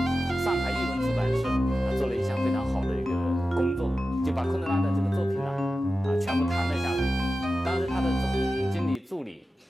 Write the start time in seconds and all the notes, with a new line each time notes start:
Already playing: F1 C4
0.06 G5
0.29 F4 F5
0.53 C2
0.76 C4
0.98 A#1 C5
1.22 G4
1.33 C#5
1.44 C2 C4 D#5
1.68 C5
1.91 G4
2.14 G2 C5
2.37 C4
2.60 C2
2.83 G4
3.06 F2 C4
3.51 F4
3.75 C2
3.98 C4
4.21 F2
4.44 G4
4.66 G2 C#4
5.12 G4
5.36 C#3
5.58 C#4
5.82 G2
6.04 G#4
6.27 F2 C4 G5
6.51 F5
6.74 F4 G#5
6.96 C2 G5
7.20 C4
7.42 F2 D#5
7.65 G4 F5
7.88 C2 C4 G5
8.34 G4
8.57 G2
8.79 C4